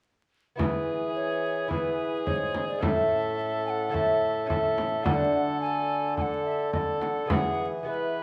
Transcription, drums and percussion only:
0.59 frame drum medium
1.71 frame drum soft
2.27 frame drum soft
2.55 frame drum soft
2.83 frame drum medium
3.94 frame drum soft
4.50 frame drum medium
4.78 frame drum soft
5.06 frame drum medium
6.17 frame drum soft
6.73 frame drum soft
7.02 frame drum soft
7.30 frame drum medium

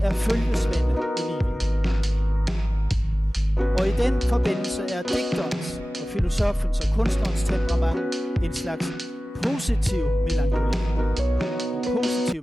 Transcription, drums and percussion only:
0.11 snare medium
0.30 snare loud
0.30 closed hi-hat medium
0.54 snare soft
0.73 closed hi-hat medium
1.17 closed hi-hat medium
1.40 kick medium
1.60 closed hi-hat medium
1.84 snare soft
2.03 closed hi-hat medium
2.47 snare loud
2.47 closed hi-hat medium
2.91 kick loud
2.91 closed hi-hat medium
3.35 closed hi-hat medium
3.78 snare loud
3.78 closed hi-hat medium
4.21 closed hi-hat medium
4.46 snare soft
4.64 closed hi-hat medium
4.88 closed hi-hat soft
5.08 open hi-hat medium
5.32 snare soft
5.51 snare loud
5.51 closed hi-hat medium
5.95 closed hi-hat medium
6.19 kick medium
6.38 kick loud
6.38 closed hi-hat medium
6.81 closed hi-hat medium
7.06 snare medium
7.25 snare loud
7.25 closed hi-hat medium
7.49 snare soft
7.69 closed hi-hat medium
8.12 closed hi-hat medium
8.36 kick medium
8.56 closed hi-hat medium
8.80 snare soft
9.00 closed hi-hat medium
9.43 snare loud
9.43 closed hi-hat medium
9.86 kick loud
9.86 closed hi-hat medium
10.30 closed hi-hat medium
10.73 snare loud
10.73 closed hi-hat medium
11.17 closed hi-hat medium
11.41 snare soft
11.60 closed hi-hat medium
11.83 closed hi-hat soft
12.03 open hi-hat medium
12.28 snare soft

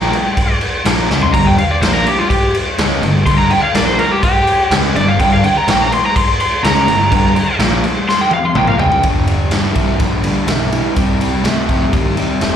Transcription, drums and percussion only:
0.13 crash medium
0.37 kick loud
0.37 crash medium
0.61 crash medium
0.85 snare loud
0.85 crash medium
1.11 snare medium
1.21 floor tom medium
1.34 kick loud
1.34 crash medium
1.58 crash medium
1.82 snare loud
1.82 crash medium
2.06 crash medium
2.30 kick loud
2.30 crash medium
2.54 crash medium
2.78 snare loud
2.78 crash medium
3.03 crash medium
3.26 kick loud
3.26 crash medium
3.51 crash medium
3.75 snare loud
3.75 crash medium
3.99 crash medium
4.23 kick loud
4.23 crash medium
4.47 crash medium
4.71 snare loud
4.71 crash medium
4.96 crash medium
5.20 kick loud
5.20 crash medium
5.44 crash medium
5.68 snare loud
5.68 crash loud
5.92 crash medium
6.16 kick loud
6.16 crash medium
6.40 crash medium
6.64 snare loud
6.64 crash medium
6.77 snare soft
6.88 crash medium
7.12 kick loud
7.12 crash medium
7.36 crash medium
7.59 snare loud
7.59 crash medium
7.84 crash medium
8.09 snare medium
8.31 high tom medium
8.55 mid tom medium
8.67 mid tom medium
8.79 floor tom loud
8.92 floor tom loud
9.03 kick loud
9.03 ride medium
9.27 ride medium
9.51 snare loud
9.51 ride medium
9.75 kick medium
9.75 ride medium
10.00 kick loud
10.00 ride medium
10.24 ride medium
10.48 snare loud
10.48 ride loud
10.72 ride medium
10.96 kick loud
10.96 ride medium
11.21 ride medium
11.45 snare loud
11.45 ride medium
11.69 kick medium
11.69 ride medium
11.93 kick loud
11.93 ride medium
12.17 ride medium
12.41 snare loud
12.41 ride medium

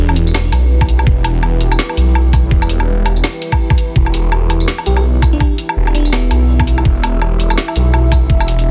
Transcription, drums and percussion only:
0.09 low woodblock medium
0.16 closed hi-hat medium
0.27 tambourine medium
0.34 snare loud
0.34 low woodblock medium
0.52 closed hi-hat medium
0.52 low woodblock medium
0.81 kick loud
0.81 low woodblock medium
0.89 closed hi-hat medium
0.99 low woodblock medium
1.07 kick loud
1.24 closed hi-hat medium
1.24 low woodblock medium
1.43 low woodblock medium
1.61 closed hi-hat medium
1.72 tambourine medium
1.72 low woodblock medium
1.79 snare loud
1.89 low woodblock soft
1.97 closed hi-hat medium
2.15 low woodblock medium
2.33 kick loud
2.33 closed hi-hat medium
2.33 tambourine medium
2.33 low woodblock medium
2.51 kick loud
2.62 tambourine soft
2.62 low woodblock medium
2.69 closed hi-hat medium
2.80 low woodblock soft
3.06 closed hi-hat medium
3.06 low woodblock medium
3.16 tambourine medium
3.24 snare loud
3.24 low woodblock medium
3.42 closed hi-hat medium
3.52 kick medium
3.52 low woodblock medium
3.70 kick loud
3.70 low woodblock soft
3.78 closed hi-hat medium
3.96 kick loud
4.06 low woodblock medium
4.14 closed hi-hat medium
4.32 low woodblock medium
4.50 closed hi-hat medium
4.50 low woodblock soft
4.60 tambourine medium
4.68 snare loud
4.78 low woodblock medium
4.86 closed hi-hat medium
4.97 low woodblock medium
5.22 kick loud
5.22 closed hi-hat medium
5.22 tambourine medium
5.22 low woodblock medium
5.40 kick loud
5.40 low woodblock medium
5.58 closed hi-hat medium
5.69 low woodblock medium
5.87 low woodblock medium
5.95 closed hi-hat medium
6.05 tambourine medium
6.13 snare loud
6.13 low woodblock medium
6.31 closed hi-hat medium
6.31 low woodblock medium
6.60 kick loud
6.60 low woodblock medium
6.67 closed hi-hat medium
6.78 low woodblock medium
6.85 kick loud
7.03 closed hi-hat medium
7.03 low woodblock medium
7.22 low woodblock medium
7.40 closed hi-hat medium
7.50 tambourine medium
7.50 low woodblock medium
7.58 snare loud
7.68 low woodblock medium
7.76 closed hi-hat medium
7.94 low woodblock medium
8.12 kick loud
8.12 closed hi-hat medium
8.12 tambourine medium
8.12 low woodblock medium
8.30 kick loud
8.40 tambourine soft
8.40 low woodblock medium
8.48 closed hi-hat medium
8.59 closed hi-hat soft

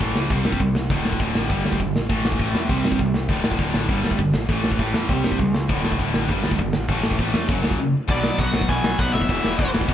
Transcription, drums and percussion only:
0.01 kick medium
0.01 open hi-hat medium
0.15 snare loud
0.30 kick loud
0.30 open hi-hat medium
0.45 snare loud
0.53 kick medium
0.60 kick loud
0.60 open hi-hat soft
0.75 snare loud
0.90 kick loud
0.90 open hi-hat medium
1.05 snare loud
1.12 kick medium
1.20 kick loud
1.20 open hi-hat medium
1.35 snare loud
1.50 kick loud
1.50 open hi-hat soft
1.65 snare loud
1.73 kick medium
1.80 kick medium
1.80 open hi-hat medium
1.96 snare medium
2.09 kick loud
2.09 open hi-hat medium
2.25 snare loud
2.32 kick medium
2.39 kick loud
2.39 open hi-hat medium
2.55 snare loud
2.69 kick loud
2.69 open hi-hat medium
2.85 snare loud
2.92 kick medium
2.99 kick loud
2.99 open hi-hat medium
3.14 snare loud
3.28 kick loud
3.28 open hi-hat medium
3.44 snare loud
3.52 kick medium
3.59 kick loud
3.59 open hi-hat medium
3.74 snare loud
3.89 kick loud
3.89 open hi-hat medium
4.05 snare loud
4.11 kick medium
4.19 kick medium
4.19 open hi-hat medium
4.34 snare loud
4.48 kick loud
4.48 open hi-hat medium
4.64 snare loud
4.72 kick medium
4.79 kick loud
4.79 open hi-hat medium
4.94 snare loud
5.08 kick loud
5.08 open hi-hat medium
5.24 snare loud
5.32 kick medium
5.39 kick loud
5.39 open hi-hat medium
5.54 snare loud
5.69 kick loud
5.69 open hi-hat medium
5.84 snare loud
5.92 kick medium
5.99 kick medium
5.99 open hi-hat medium
6.14 snare loud
6.28 kick loud
6.28 open hi-hat soft
6.44 snare loud
6.51 kick medium
6.58 kick loud
6.58 open hi-hat medium
6.73 snare loud
6.88 kick loud
6.88 open hi-hat medium
7.03 snare loud
7.11 kick medium
7.19 kick loud
7.19 open hi-hat medium
7.34 snare loud
7.49 kick loud
7.49 open hi-hat soft
7.64 snare loud
7.71 kick medium
8.08 kick loud
8.08 crash loud
8.24 snare loud
8.38 kick loud
8.38 ride medium
8.54 snare loud
8.61 kick medium
8.69 kick loud
8.69 ride medium
8.84 snare loud
8.99 kick loud
8.99 ride medium
9.15 snare loud
9.22 kick medium
9.29 kick loud
9.29 ride medium
9.44 snare loud
9.59 kick loud
9.59 ride medium
9.75 snare loud
9.81 kick medium
9.89 kick loud
9.89 ride medium

